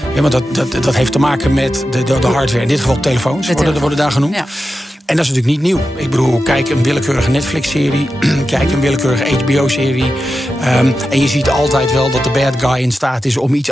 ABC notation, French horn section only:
X:1
M:3/4
L:1/8
Q:1/4=127
K:Gdor
V:1 name="French horn section"
E3 F E2 | G3 A G2 | D3 E D2 | z6 |
E6 | D2 C B,3 | D6 | C2 B, A, D2 |
A4 (3G E F |]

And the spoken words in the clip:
Want dat, dat, dat heeft te maken met de, de, de hardware. In dit geval telefoons, De worden, worden daar genoemd. Ja. En dat is natuurlijk niet nieuw. Ik bedoel, kijk een willekeurige Netflix-serie, kijk een willekeurige HBO-serie. ehm, en je ziet altijd wel dat de bad guy in staat is om iets